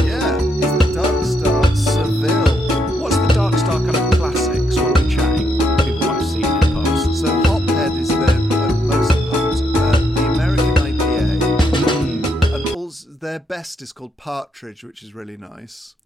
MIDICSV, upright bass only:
0, 0, Header, 1, 2, 480
1, 0, Start_track
1, 0, Key_signature, 4, "major"
1, 0, Tempo, 415225
1, 449, Time_signature, 4, 2, 24, 8
1, 14734, End_track
2, 0, Start_track
2, 0, Title_t, "Upright bass"
2, 0, Program_c, 0, 32
2, 0, Note_on_c, 0, 37, 88
2, 379, Note_off_c, 0, 37, 0
2, 448, Note_on_c, 0, 38, 107
2, 855, Note_off_c, 0, 38, 0
2, 929, Note_on_c, 0, 37, 90
2, 1336, Note_off_c, 0, 37, 0
2, 1409, Note_on_c, 0, 35, 104
2, 1638, Note_off_c, 0, 35, 0
2, 1677, Note_on_c, 0, 33, 98
2, 1855, Note_off_c, 0, 33, 0
2, 1889, Note_on_c, 0, 32, 102
2, 2295, Note_off_c, 0, 32, 0
2, 2363, Note_on_c, 0, 33, 108
2, 2772, Note_off_c, 0, 33, 0
2, 2846, Note_on_c, 0, 35, 89
2, 3253, Note_off_c, 0, 35, 0
2, 3321, Note_on_c, 0, 37, 87
2, 3552, Note_off_c, 0, 37, 0
2, 3597, Note_on_c, 0, 30, 97
2, 3806, Note_off_c, 0, 30, 0
2, 3806, Note_on_c, 0, 34, 89
2, 4213, Note_off_c, 0, 34, 0
2, 4285, Note_on_c, 0, 35, 104
2, 4765, Note_off_c, 0, 35, 0
2, 4765, Note_on_c, 0, 37, 90
2, 5173, Note_off_c, 0, 37, 0
2, 5249, Note_on_c, 0, 35, 96
2, 5477, Note_off_c, 0, 35, 0
2, 5521, Note_on_c, 0, 39, 86
2, 5696, Note_off_c, 0, 39, 0
2, 5724, Note_on_c, 0, 36, 82
2, 6132, Note_off_c, 0, 36, 0
2, 6205, Note_on_c, 0, 37, 102
2, 6613, Note_off_c, 0, 37, 0
2, 6688, Note_on_c, 0, 39, 87
2, 7095, Note_off_c, 0, 39, 0
2, 7169, Note_on_c, 0, 40, 92
2, 7397, Note_off_c, 0, 40, 0
2, 7443, Note_on_c, 0, 39, 85
2, 7618, Note_off_c, 0, 39, 0
2, 7648, Note_on_c, 0, 39, 96
2, 8054, Note_off_c, 0, 39, 0
2, 8135, Note_on_c, 0, 40, 90
2, 8538, Note_off_c, 0, 40, 0
2, 8607, Note_on_c, 0, 42, 95
2, 9014, Note_off_c, 0, 42, 0
2, 9087, Note_on_c, 0, 40, 89
2, 9316, Note_off_c, 0, 40, 0
2, 9361, Note_on_c, 0, 39, 91
2, 9537, Note_off_c, 0, 39, 0
2, 9567, Note_on_c, 0, 32, 90
2, 9974, Note_off_c, 0, 32, 0
2, 10046, Note_on_c, 0, 33, 117
2, 10453, Note_off_c, 0, 33, 0
2, 10521, Note_on_c, 0, 35, 83
2, 10931, Note_off_c, 0, 35, 0
2, 11006, Note_on_c, 0, 37, 90
2, 11236, Note_off_c, 0, 37, 0
2, 11275, Note_on_c, 0, 30, 99
2, 11483, Note_off_c, 0, 30, 0
2, 11483, Note_on_c, 0, 34, 94
2, 11892, Note_off_c, 0, 34, 0
2, 11965, Note_on_c, 0, 35, 105
2, 12373, Note_off_c, 0, 35, 0
2, 12441, Note_on_c, 0, 37, 80
2, 12851, Note_off_c, 0, 37, 0
2, 12918, Note_on_c, 0, 35, 92
2, 13330, Note_off_c, 0, 35, 0
2, 13401, Note_on_c, 0, 39, 93
2, 13812, Note_off_c, 0, 39, 0
2, 13879, Note_on_c, 0, 40, 99
2, 14113, Note_off_c, 0, 40, 0
2, 14151, Note_on_c, 0, 39, 74
2, 14333, Note_off_c, 0, 39, 0
2, 14360, Note_on_c, 0, 37, 85
2, 14734, Note_off_c, 0, 37, 0
2, 14734, End_track
0, 0, End_of_file